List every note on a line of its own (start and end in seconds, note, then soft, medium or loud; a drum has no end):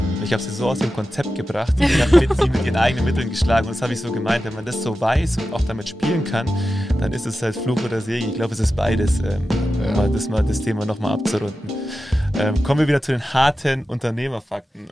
0.00 0.12 F2 medium
0.00 0.55 G3 medium
0.00 0.55 C4 medium
0.00 0.55 D4 medium
0.00 0.55 D#4 medium
0.00 0.55 A4 medium
0.16 closed hi-hat medium
0.38 closed hi-hat loud
0.59 0.77 G3 medium
0.59 0.77 C4 medium
0.59 0.77 D4 medium
0.59 0.78 D#4 medium
0.59 0.78 A4 medium
0.59 closed hi-hat medium
0.81 snare loud
0.81 closed hi-hat medium
1.04 closed hi-hat medium
1.23 1.43 G3 medium
1.23 1.43 C4 medium
1.23 1.43 D4 medium
1.23 1.43 D#4 medium
1.23 1.44 A4 medium
1.23 closed hi-hat medium
1.47 closed hi-hat medium
1.67 2.48 C2 medium
1.67 kick loud
1.67 closed hi-hat medium
1.90 2.50 G3 medium
1.90 2.50 C4 medium
1.90 2.50 D4 medium
1.90 2.50 D#4 medium
1.90 2.50 A4 medium
1.90 closed hi-hat medium
2.11 kick loud
2.11 closed hi-hat medium
2.34 closed hi-hat medium
2.54 2.89 F2 medium
2.54 2.93 G3 medium
2.54 2.93 C4 medium
2.54 2.93 D4 medium
2.54 2.94 D#4 medium
2.54 2.94 A4 medium
2.54 snare loud
2.54 closed hi-hat medium
2.78 closed hi-hat soft
2.98 3.16 D#2 medium
2.98 3.37 G3 medium
2.98 3.37 A#3 medium
2.98 3.37 D4 medium
2.98 3.38 F4 medium
2.98 3.38 A4 loud
2.98 closed hi-hat medium
3.21 closed hi-hat medium
3.41 3.59 D#2 loud
3.41 4.02 G3 medium
3.41 4.03 A#3 medium
3.41 4.03 D4 medium
3.41 4.03 F4 medium
3.41 4.03 A4 medium
3.41 kick loud
3.41 closed hi-hat medium
3.63 closed hi-hat medium
3.85 closed hi-hat loud
4.07 4.25 G3 medium
4.07 4.25 A#3 medium
4.07 4.25 D4 medium
4.07 4.26 F4 medium
4.07 4.26 A4 medium
4.07 closed hi-hat medium
4.28 snare loud
4.28 closed hi-hat medium
4.51 closed hi-hat medium
4.71 4.91 G3 medium
4.71 4.91 A#3 medium
4.71 4.91 D4 medium
4.71 4.91 F4 medium
4.71 4.91 A4 medium
4.71 closed hi-hat loud
4.95 closed hi-hat medium
5.15 5.33 A#1 medium
5.15 kick loud
5.15 closed hi-hat medium
5.38 5.98 G3 medium
5.38 5.98 A#3 medium
5.38 5.98 D4 medium
5.38 5.98 F4 medium
5.38 5.98 A4 medium
5.38 snare soft
5.38 closed hi-hat medium
5.59 kick medium
5.59 closed hi-hat medium
5.81 closed hi-hat medium
6.02 6.41 G3 medium
6.02 6.41 A#3 medium
6.02 6.42 D4 medium
6.02 6.42 F4 medium
6.02 6.42 A4 loud
6.02 snare loud
6.02 closed hi-hat medium
6.25 closed hi-hat medium
6.46 6.80 G2 medium
6.46 6.85 G3 medium
6.46 6.85 A#3 medium
6.46 6.85 D4 medium
6.46 6.85 F4 medium
6.46 6.85 A4 loud
6.46 closed hi-hat loud
6.69 closed hi-hat medium
6.89 7.08 A#1 medium
6.89 7.50 A#3 medium
6.89 7.51 C4 medium
6.89 7.51 D4 medium
6.89 7.51 F4 medium
6.89 7.51 A4 medium
6.89 kick loud
6.89 closed hi-hat medium
7.13 closed hi-hat medium
7.33 closed hi-hat medium
7.55 7.73 A#3 medium
7.55 7.73 C4 medium
7.55 7.73 D4 medium
7.55 7.74 F4 medium
7.55 7.74 A4 medium
7.55 closed hi-hat soft
7.77 snare loud
7.77 closed hi-hat medium
8.00 closed hi-hat medium
8.20 8.39 A#3 medium
8.20 8.39 C4 medium
8.20 8.39 D4 medium
8.20 8.39 F4 medium
8.20 8.39 A4 medium
8.20 closed hi-hat loud
8.43 closed hi-hat medium
8.64 9.43 F1 medium
8.64 kick loud
8.64 closed hi-hat medium
8.86 9.46 A#3 medium
8.86 9.46 C4 medium
8.86 9.46 D4 medium
8.86 9.46 F4 medium
8.86 9.46 A4 medium
8.86 closed hi-hat medium
9.08 kick loud
9.08 closed hi-hat medium
9.30 closed hi-hat medium
9.50 9.85 A#1 medium
9.50 9.89 A#3 medium
9.50 9.89 C4 medium
9.50 9.89 D4 medium
9.50 9.90 F4 medium
9.50 9.90 A4 medium
9.50 snare loud
9.50 closed hi-hat medium
9.74 closed hi-hat medium
9.94 10.12 C2 medium
9.94 10.33 A#3 medium
9.94 10.33 C4 medium
9.94 10.33 D4 medium
9.94 10.33 D#4 medium
9.94 10.33 G4 loud
9.94 closed hi-hat medium
10.17 closed hi-hat medium
10.37 10.55 C2 loud
10.37 10.98 A#3 medium
10.37 10.98 C4 medium
10.37 10.99 D4 medium
10.37 10.99 D#4 medium
10.37 10.99 G4 medium
10.37 kick loud
10.37 closed hi-hat medium
10.60 closed hi-hat medium
10.81 closed hi-hat loud
11.03 11.21 A#3 medium
11.03 11.21 C4 medium
11.03 11.21 D4 medium
11.03 11.21 D#4 medium
11.03 11.22 G4 medium
11.03 closed hi-hat medium
11.26 snare loud
11.26 closed hi-hat medium
11.48 closed hi-hat medium
11.68 11.87 A#3 medium
11.68 11.87 C4 medium
11.68 11.87 D4 medium
11.68 11.87 D#4 medium
11.68 11.87 G4 medium
11.68 closed hi-hat medium
11.92 closed hi-hat medium
12.12 12.29 G1 loud
12.12 kick loud
12.12 closed hi-hat medium
12.33 12.88 A#3 medium
12.33 12.88 C4 medium
12.33 12.88 D4 medium
12.33 12.88 D#4 medium
12.33 12.88 G4 medium
12.33 snare soft
12.33 closed hi-hat medium
12.56 kick medium
12.56 closed hi-hat medium
12.78 closed hi-hat soft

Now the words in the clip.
Und ich habe sie so aus dem Konzept gebracht. Ich habe sie mit ihren eigenen Mitteln geschlagen. Und das habe ich so gemeint, wenn man das so weiß und auch damit spielen kann, dann ist es halt Fluch oder Segen. Ich glaube, es ist beides, ähm, ja. um mal das, mal, das Thema nochmal abzurunden. Ähm, kommen wir wieder zu den harten Unternehmerfakten.